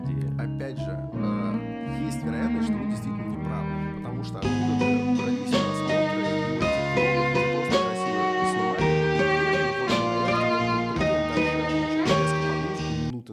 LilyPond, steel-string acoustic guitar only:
\new Staff \with { instrumentName = "Steel-string acoustic guitar" } { \time 6/8 \key dis \phrygian \tempo 4. = 55 << { r8 dis'8 e'8 <ais cis' dis' cis''>8 cis'8 dis'8~ | dis'8 dis'8 gis'8 r8 dis'8 g'8 | dis'16 fis'16 b8 fis'8 ais'8 g'8 ais'8 | b'8 b8 eis'8 ais'8 dis'8 gis'16 ais'16 |
g'8 dis'8 g'8 <ais eis' gis'>8 eis'8 gis'8 | gis'8 dis'8 gis'8 ais'8 dis'8 g'8 | } \\ { cis4. ais,4. | dis4. dis4. | gis,4. g4. | cis4. fis4. |
dis4. ais,4. | dis4. dis4. | } >> }